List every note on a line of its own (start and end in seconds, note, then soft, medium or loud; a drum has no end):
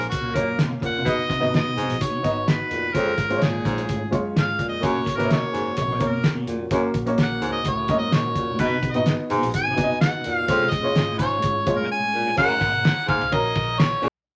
0.00 1.02 A#3 medium
0.00 1.02 C#4 medium
0.00 1.03 F5 medium
0.00 closed hi-hat medium
0.09 0.31 C#2 medium
0.09 0.36 F#4 medium
0.09 kick medium
0.09 closed hi-hat medium
0.34 0.61 F#2 loud
0.34 0.80 A#3 medium
0.34 0.81 C#4 medium
0.34 0.81 F#4 medium
0.34 0.59 A#4 medium
0.34 0.81 C#5 medium
0.34 kick medium
0.34 closed hi-hat medium
0.59 0.78 F#1 medium
0.59 snare loud
0.59 closed hi-hat medium
0.81 1.01 F1 medium
0.81 1.01 A#2 medium
0.81 kick medium
0.81 closed hi-hat medium
0.86 1.11 F#5 loud
1.04 1.35 F#1 loud
1.04 1.24 B2 loud
1.04 2.92 B3 medium
1.04 1.28 B3 medium
1.04 2.92 D#4 medium
1.04 1.29 D#4 medium
1.04 2.92 F#4 medium
1.04 1.29 F#4 medium
1.04 1.29 D#5 medium
1.04 kick loud
1.04 closed hi-hat medium
1.09 1.54 D#5 loud
1.30 kick medium
1.30 snare soft
1.30 closed hi-hat medium
1.40 1.61 G#1 medium
1.40 1.94 B3 medium
1.40 1.94 D#4 medium
1.40 1.94 F#4 medium
1.40 1.94 D#5 medium
1.40 snare soft
1.54 2.03 D#5 medium
1.54 snare medium
1.54 closed hi-hat medium
1.77 1.86 F#1 medium
1.77 1.96 G#2 medium
1.77 closed hi-hat medium
1.89 1.98 A#1 medium
1.89 closed hi-hat medium
2.01 2.50 C#5 medium
2.01 kick medium
2.01 closed hi-hat loud
2.13 muted picked electric bass stroke soft
2.23 2.62 G#1 medium
2.23 2.69 B3 medium
2.23 2.69 D#4 medium
2.23 2.69 F#4 medium
2.23 2.69 D#5 medium
2.23 kick medium
2.23 closed hi-hat medium
2.48 2.96 B4 medium
2.48 snare loud
2.48 closed hi-hat medium
2.71 2.90 F1 medium
2.71 2.90 A#2 medium
2.71 closed hi-hat medium
2.94 3.14 F#1 loud
2.94 3.14 F2 medium
2.94 3.17 G#3 medium
2.94 4.81 G#3 medium
2.94 8.56 C#4 medium
2.94 3.17 C#4 medium
2.94 4.81 F4 medium
2.94 3.18 F4 medium
2.94 3.45 A#4 loud
2.94 3.18 C#5 medium
2.94 kick loud
2.94 closed hi-hat loud
3.17 3.37 G#1 medium
3.17 kick medium
3.17 snare soft
3.17 closed hi-hat medium
3.29 3.82 G#3 medium
3.29 3.83 C#4 medium
3.29 3.83 F4 medium
3.29 3.36 C5 medium
3.29 closed hi-hat soft
3.36 3.86 C#5 medium
3.42 3.61 G#1 medium
3.42 4.13 G#4 medium
3.42 snare loud
3.42 closed hi-hat medium
3.65 3.84 A#1 medium
3.65 3.84 G#2 medium
3.65 kick loud
3.65 closed hi-hat medium
3.78 closed hi-hat medium
3.89 4.08 G#1 medium
3.89 kick medium
3.89 closed hi-hat medium
4.11 4.31 F#2 loud
4.11 4.57 G#3 medium
4.11 4.57 C#4 medium
4.11 4.58 F4 medium
4.11 4.58 C#5 loud
4.11 kick medium
4.11 closed hi-hat medium
4.36 4.55 G#2 medium
4.36 4.66 F5 loud
4.36 snare loud
4.36 closed hi-hat medium
4.59 4.78 A#2 medium
4.59 kick medium
4.59 closed hi-hat medium
4.69 4.87 D#5 medium
4.80 5.11 F#1 loud
4.80 5.02 F#2 loud
4.80 5.04 A#3 medium
4.80 8.57 A#3 medium
4.80 5.05 C#4 medium
4.80 5.05 F#4 medium
4.80 10.45 F#4 medium
4.80 5.05 C#5 medium
4.80 kick loud
4.80 closed hi-hat medium
4.85 5.18 C#5 loud
5.06 kick medium
5.06 snare soft
5.06 closed hi-hat medium
5.17 5.27 G#1 medium
5.17 5.71 A#3 medium
5.17 5.71 C#4 medium
5.17 5.71 F#4 medium
5.17 5.31 A#4 medium
5.17 5.24 B4 medium
5.17 snare soft
5.17 closed hi-hat medium
5.24 5.74 C#5 medium
5.31 5.75 C#5 medium
5.31 snare loud
5.31 closed hi-hat medium
5.41 muted picked electric bass stroke soft
5.53 5.73 F#1 medium
5.53 5.72 G#2 medium
5.53 closed hi-hat medium
5.77 5.97 A#1 medium
5.77 6.11 C#5 medium
5.77 kick medium
5.77 closed hi-hat medium
5.99 6.46 A#3 medium
5.99 6.46 C#4 medium
5.99 6.46 F#4 medium
5.99 6.46 C#5 medium
5.99 kick loud
5.99 closed hi-hat medium
6.09 6.32 A#4 medium
6.24 snare loud
6.24 closed hi-hat loud
6.47 6.67 F1 medium
6.47 6.66 A#2 medium
6.47 closed hi-hat medium
6.71 6.90 F#1 medium
6.71 6.90 F#2 medium
6.71 6.94 A#3 medium
6.71 6.94 C#4 medium
6.71 6.94 F#4 medium
6.71 6.95 C#5 medium
6.71 kick loud
6.71 closed hi-hat medium
6.94 7.14 A#1 medium
6.94 kick loud
6.94 closed hi-hat medium
7.06 7.60 A#3 medium
7.06 7.60 C#4 medium
7.06 7.60 F#4 medium
7.06 7.60 C#5 medium
7.06 closed hi-hat medium
7.18 7.38 A#1 medium
7.18 snare loud
7.18 closed hi-hat medium
7.22 7.50 F#5 medium
7.41 7.61 C#2 medium
7.41 7.61 G#2 medium
7.41 closed hi-hat medium
7.52 7.70 D#5 medium
7.65 7.85 C#2 medium
7.65 kick medium
7.65 closed hi-hat medium
7.69 8.00 C#5 medium
7.88 8.08 F#2 medium
7.88 8.35 A#3 medium
7.88 8.35 C#4 medium
7.88 8.35 F#4 medium
7.88 8.35 D#5 medium
7.88 kick loud
7.88 closed hi-hat medium
7.99 8.15 D#5 medium
8.12 8.32 A#2 medium
8.12 8.59 C#5 medium
8.12 snare loud
8.12 closed hi-hat loud
8.36 8.55 A#2 medium
8.36 kick medium
8.36 closed hi-hat medium
8.58 8.88 F#1 loud
8.58 8.78 B2 medium
8.58 10.46 B3 medium
8.58 8.82 B3 medium
8.58 10.46 D#4 medium
8.58 8.83 D#4 medium
8.58 8.83 F#4 medium
8.58 8.94 B4 medium
8.58 8.83 D#5 medium
8.58 kick loud
8.58 closed hi-hat medium
8.83 kick loud
8.83 closed hi-hat medium
8.92 9.14 G#1 medium
8.92 9.48 B3 medium
8.92 9.48 D#4 medium
8.92 9.49 F#4 medium
8.92 9.15 D#5 medium
8.92 closed hi-hat medium
8.96 9.49 D#5 medium
9.06 snare medium
9.06 closed hi-hat medium
9.30 9.40 F#1 medium
9.30 9.50 G#2 medium
9.30 closed hi-hat medium
9.43 9.52 A#1 loud
9.43 closed hi-hat medium
9.54 9.73 G#1 medium
9.54 9.99 G#5 loud
9.54 kick medium
9.54 closed hi-hat loud
9.76 10.16 F#1 medium
9.76 10.22 B3 medium
9.76 10.23 D#4 medium
9.76 10.23 F#4 medium
9.76 9.83 D5 medium
9.76 kick loud
9.76 closed hi-hat medium
9.83 10.26 D#5 medium
10.01 10.34 F#5 medium
10.01 snare loud
10.01 closed hi-hat loud
10.24 10.45 F1 medium
10.24 10.44 A#2 medium
10.24 closed hi-hat medium
10.34 10.47 F5 medium
10.47 10.68 F#1 loud
10.47 10.68 F2 medium
10.47 10.71 G#3 medium
10.47 12.36 G#3 medium
10.47 12.35 C#4 medium
10.47 10.71 C#4 medium
10.47 12.35 F4 medium
10.47 10.72 F4 medium
10.47 10.72 C#5 medium
10.47 10.71 F5 loud
10.47 kick loud
10.47 closed hi-hat medium
10.70 10.91 F1 medium
10.70 11.17 D#5 loud
10.70 kick medium
10.70 snare soft
10.70 closed hi-hat medium
10.82 11.36 G#3 medium
10.82 11.37 C#4 medium
10.82 11.37 F4 medium
10.82 11.37 C#5 medium
10.95 11.14 G#1 medium
10.95 snare loud
10.95 closed hi-hat medium
11.18 11.38 G#1 medium
11.18 11.38 G#2 medium
11.18 11.80 C#5 loud
11.18 kick loud
11.18 closed hi-hat medium
11.42 11.62 G#1 medium
11.42 kick loud
11.42 closed hi-hat loud
11.66 11.86 F#2 medium
11.66 12.12 G#3 medium
11.66 12.12 C#4 medium
11.66 12.12 F4 medium
11.66 12.13 C#5 medium
11.66 kick loud
11.66 closed hi-hat medium
11.78 11.90 A#4 medium
11.91 12.35 G#5 loud
12.14 12.33 A#2 medium
12.36 12.57 F#1 medium
12.36 12.57 F#2 medium
12.36 12.98 C#4 medium
12.36 12.98 F#4 medium
12.36 12.44 G#4 medium
12.36 13.04 F#5 loud
12.36 kick loud
12.36 crash loud
12.44 13.02 A#4 medium
12.61 12.89 G#1 medium
12.61 kick loud
12.61 snare soft
12.61 ride medium
12.85 snare medium
12.85 ride medium
13.07 13.18 F#1 medium
13.07 13.27 G#2 medium
13.07 13.35 F5 loud
13.07 kick loud
13.07 ride medium
13.21 13.30 C#2 medium
13.21 ride soft
13.32 13.51 A#1 medium
13.32 13.77 C#4 medium
13.32 13.78 F#4 medium
13.32 13.78 A#4 medium
13.32 13.80 D#5 loud
13.32 kick medium
13.32 ride medium
13.55 13.94 A#1 medium
13.55 kick loud
13.55 ride medium
13.79 14.08 C#5 loud
13.79 snare loud
13.79 ride medium
14.02 14.08 A#1 medium
14.02 14.08 A#2 medium
14.02 14.08 C#4 medium
14.02 14.08 F#4 medium
14.02 14.08 G#4 medium
14.02 ride medium